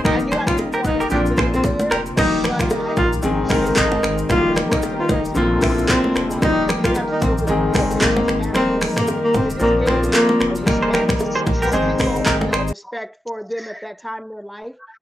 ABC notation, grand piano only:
X:1
M:4/4
L:1/8
Q:"Swing 16ths" 1/4=113
K:Eb
V:1 name="Grand piano"
[E,G,B,G]3 z [D,B,CF] [D,B,CF]2 z | [E,G,B,_G=G]3 z [E,A,CA] [E,A,CB]2 z | [E,G,B,_G=G]3 z [D,B,CF] [D,B,C_F=F]2 z | [E,G,B,FG]3 z [E,A,CA] [E,A,CA]2 z |
[G,B,EB]3 z [F,CDB] [F,CDF]2 z | [G,B,EB]3 z [A,CEc] [A,CEc]2 z |]